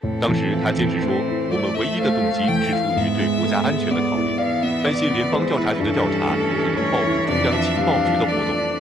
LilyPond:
<<
  \new Staff \with { instrumentName = "Violin" } { \time 6/8 \key a \minor \tempo 4. = 42 a'4 c''8 d''16 e''16 f''8 g''16 f''16 | e''4 d''8 f''16 e''16 d''8 c''16 b'16 | a'4 cis''8 d''16 e''16 f''8 d''8 | }
  \new Staff \with { instrumentName = "Viola" } { \time 6/8 \key a \minor c'4. a4. | b4. b4. | cis'4. d'4. | }
  \new Staff \with { instrumentName = "Grand piano" } { \time 6/8 \key a \minor a,16 e16 f16 e16 a16 e'16 c''16 a16 c''16 a16 e16 e'16 | gis,16 gis16 a16 gis16 b16 e'16 d''16 b16 d''16 b16 gis16 e'16 | g,16 g16 a16 g16 a16 e'16 f,16 f16 g16 f16 a16 d'16 | }
  \new Staff \with { instrumentName = "Cello" } { \clef bass \time 6/8 \key a \minor e4. a4. | gis4. e4.~ | e2. | }
>>